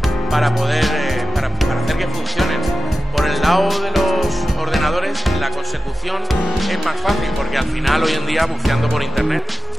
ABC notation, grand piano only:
X:1
M:6/8
L:1/8
Q:3/8=77
K:Fm
V:1 name="Grand piano"
[F,A,CEG]2 z [F,A,CEF]2 z | [E,A,CDF]2 z [E,A,CDF]2 z | [F,A,CEG]2 z [F,A,CEF]2 z | [CEF] z [CEF] z3 |
[F,A,B,EG]2 z [F,A,B,EA]2 z | [A,B,DF_G]2 z [F,A,B,DF]2 z |]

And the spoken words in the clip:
para poder eh, para, para hacer que funcionen. Por el lado de los ordenadores, la consecución es más fácil porque al final hoy en día buceando por internet